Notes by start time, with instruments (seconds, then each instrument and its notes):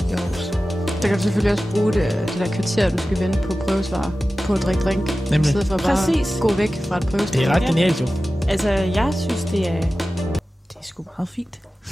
Already playing: analog synth bass F2, tine electric piano F3 D#4 G4 A4 D5
0.09 closed hi-hat
0.17 snare, closed hi-hat
0.26 kick
0.34 tine electric piano F3 D#4 G4 A4 D5, open hi-hat
0.51 analog synth bass F2, tine electric piano F3 D#4 G4 A4, kick, closed hi-hat
0.55 tine electric piano D5
0.70 closed hi-hat
0.88 analog synth bass D#2, snare, closed hi-hat
0.97 closed hi-hat
1.05 analog synth bass A2, open hi-hat
1.14 closed hi-hat
1.23 closed hi-hat
1.40 kick, closed hi-hat
1.49 closed hi-hat
1.58 snare, closed hi-hat
1.74 tine electric piano F3 D#4 G4 A4 D5, open hi-hat
1.91 tine electric piano F3 D#4 G4 A4, kick, closed hi-hat
1.95 tine electric piano D5
2.10 closed hi-hat
2.28 snare, closed hi-hat
2.37 closed hi-hat
2.45 analog synth bass A2, open hi-hat
2.54 closed hi-hat
2.63 closed hi-hat
2.80 kick, closed hi-hat
2.89 closed hi-hat
2.98 analog synth bass D#2, snare, closed hi-hat
3.07 analog synth bass F2, kick
3.15 tine electric piano F3 D#4 G4 A4 D5, open hi-hat
3.31 analog synth bass C2, tine electric piano C3 G3 D#4 F4 A#4, kick, closed hi-hat
3.36 tine electric piano D5
3.51 closed hi-hat
3.68 snare, closed hi-hat
3.77 closed hi-hat
3.86 open hi-hat
3.95 closed hi-hat
4.03 closed hi-hat
4.21 kick, closed hi-hat
4.30 closed hi-hat
4.38 snare, closed hi-hat
4.55 tine electric piano C3 G3 D#4 F4 A#4 D5, open hi-hat
4.65 analog synth bass A#1
4.71 tine electric piano C3 G3 D#4 F4 A#4, kick, closed hi-hat
4.76 tine electric piano D5
4.91 closed hi-hat
5.00 analog synth bass C2
5.09 snare, closed hi-hat
5.18 closed hi-hat
5.26 open hi-hat
5.35 closed hi-hat
5.44 closed hi-hat
5.61 kick, closed hi-hat
5.70 closed hi-hat
5.79 snare, closed hi-hat
5.88 kick
5.95 tine electric piano C3 G3 D#4 F4 A#4 D5, open hi-hat
6.12 analog synth bass C2, tine electric piano C3 G3 D#4 F4 A#4, kick, closed hi-hat
6.16 tine electric piano D5
6.31 closed hi-hat
6.49 analog synth bass A#1, snare, closed hi-hat
6.58 closed hi-hat
6.66 analog synth bass D#2, open hi-hat
6.75 closed hi-hat
6.84 closed hi-hat
7.01 kick, closed hi-hat
7.11 closed hi-hat
7.19 snare, closed hi-hat
7.35 tine electric piano C3 G3 D#4 F4 A#4 D5, open hi-hat
7.52 tine electric piano C3 G3 D#4 F4 A#4, kick, closed hi-hat
7.56 tine electric piano D5
7.72 closed hi-hat
7.89 snare, closed hi-hat
7.98 closed hi-hat
8.07 analog synth bass D#2, open hi-hat
8.16 closed hi-hat
8.24 closed hi-hat
8.42 kick, closed hi-hat
8.51 closed hi-hat
8.59 analog synth bass A#1, snare, closed hi-hat
8.68 kick
8.76 analog synth bass F2, tine electric piano F3 D#4 G4 A4 D5, open hi-hat
8.92 analog synth bass F2, tine electric piano F3 D#4 G4 A4, kick, closed hi-hat
8.97 tine electric piano D5
9.12 closed hi-hat
9.29 snare, closed hi-hat
9.38 closed hi-hat
9.47 open hi-hat
9.56 closed hi-hat
9.64 closed hi-hat
9.82 kick, closed hi-hat
9.91 closed hi-hat
10.00 snare, closed hi-hat
10.16 tine electric piano F3 D#4 G4 A4 D5, open hi-hat
10.26 analog synth bass D#2
10.33 tine electric piano F3 D#4 G4, kick, closed hi-hat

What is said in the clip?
i Aarhus. Der kan du selvfølgelig også bruge det, det der kvarter, du skal vente på prøvesvar på at drikke drink. Nemlig. I stedet for bare Præcis. at gå væk fra et prøvested. Det er ret Ja. genialt jo. Altså, jeg synes, det er, det er sgu meget fint.